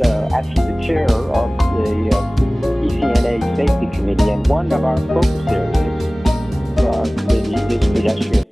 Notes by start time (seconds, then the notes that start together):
Already playing: C3 D#3 G3 A#3 D#4 G4 G#4 A#4 D#5 F5 G5
0.04 D#2, kick, snare, closed hi-hat, tambourine
0.30 D#2, closed hi-hat, floor tom
0.43 closed hi-hat
0.55 F1 F3 G#3 C4 F4 G#4 F5, kick, closed hi-hat
0.82 closed hi-hat
0.94 F1 A#4 G5
1.08 kick, snare, closed hi-hat, tambourine
1.21 closed hi-hat
1.34 C2 C5 G#5, closed hi-hat, floor tom
1.59 F1 F5 C6, kick, closed hi-hat
1.85 closed hi-hat, floor tom
2.11 G#1 F5 C#6, kick, snare, closed hi-hat, tambourine
2.37 A#1 A#2 C3 C#3 G#3 A#3, kick, closed hi-hat, floor tom
2.63 A#1 F4 C#5, closed hi-hat
2.89 closed hi-hat, floor tom
3.02 C#2 G#4 F5
3.15 kick, snare, closed hi-hat, tambourine
3.41 F2 A#4 G5, closed hi-hat, floor tom
3.54 snare
3.67 C#5 G#5, kick, closed hi-hat
3.93 A#1, closed hi-hat, floor tom
4.19 C#2 D#5 A#5, kick, snare, closed hi-hat, tambourine
4.44 D#2 D#3 G3 G4 A#4, kick, closed hi-hat, floor tom
4.70 D#3 G3 A#3 G4 C#5, closed hi-hat
4.97 closed hi-hat, floor tom
5.09 D#2 G4 D#5
5.22 kick, snare, closed hi-hat, tambourine
5.35 closed hi-hat
5.47 A#1 G#4 F5, closed hi-hat, floor tom
5.74 D#2 A#4 G5, kick, closed hi-hat
6.00 closed hi-hat, floor tom
6.25 A#1 D#5 A#5, kick, snare, closed hi-hat, tambourine
6.52 C#2, closed hi-hat, floor tom
6.65 closed hi-hat
6.77 D#2 C3 D#3 G3 A#3 D#4 G4 D#5, kick, snare
6.92 snare
7.04 snare
7.16 G2, snare
7.28 G4 D#5, kick, snare, tambourine
7.43 snare
7.53 G1 G#4 F5, snare
7.69 snare
7.80 F2 D#3 F3 G#3 F4 G4, kick, snare
7.95 snare
8.07 G2, snare
8.21 snare
8.33 C2, kick, snare, tambourine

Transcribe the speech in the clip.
actually the chair of the uh, BCNA Safety Committee, and one of our focus areas for our committee is pedestrian